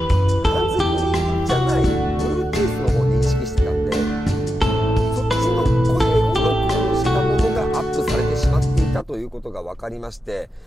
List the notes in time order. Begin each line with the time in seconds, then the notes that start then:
Already playing: E3 B3 E4 G4 B4
0.10 F#2, kick, tambourine, shaker
0.29 shaker
0.44 E2 G3 B3 E4 G4 A4, kick, tambourine, shaker
0.79 E2 B3 E4 G4, shaker
0.98 shaker
1.14 E3 G3 B3 E4 G4, cross-stick, tambourine, shaker
1.49 C2 B3 E4 F#4, cross-stick, tambourine, shaker
1.69 shaker
1.84 D2 D3 A3 D4 F#4 A4, kick, tambourine, shaker
2.19 D4 F#4 A4, tambourine, shaker
2.53 A1 D3 A3 D4 F#4 A4, cross-stick, tambourine, shaker
2.88 C2, kick, tambourine, shaker
3.21 A3 D4 F#4 A4, shaker
3.26 tambourine
3.57 D2 D4 F#4 A4, kick, shaker
3.92 D3 A3 D4 F#4 A4, cross-stick, tambourine, shaker
4.26 G1 D4 F#4 A4, cross-stick, tambourine, shaker
4.47 shaker
4.62 A1 A2 E3 A3 C4 E4 A4, kick, tambourine, shaker
4.96 A3 C4 E4 A4, kick, tambourine, shaker
5.16 shaker
5.31 A2 E3 A3 C4 E4 A4 B4, cross-stick, tambourine, shaker
5.65 B1, kick, tambourine, shaker
5.85 shaker
6.00 A1 A3 C4 E4 A4, kick, tambourine, shaker
6.35 A1 A3 C4 E4 G4 A4, shaker
6.69 A2 E3 A3 C4 E4 A4, cross-stick, tambourine, shaker
7.04 C2 A3 C4 E4 F#4 A4, cross-stick, tambourine, shaker
7.39 D2 D3 A3 D4 F#4 A4, kick, tambourine, shaker
7.73 D4 F#4 A4, tambourine, shaker
7.93 shaker
8.08 A1 D3 A3 D4 F#4 A4, cross-stick, tambourine, shaker
8.43 C2, kick, tambourine, shaker
8.62 shaker
8.77 A3 D4 F#4 A4, kick, tambourine, shaker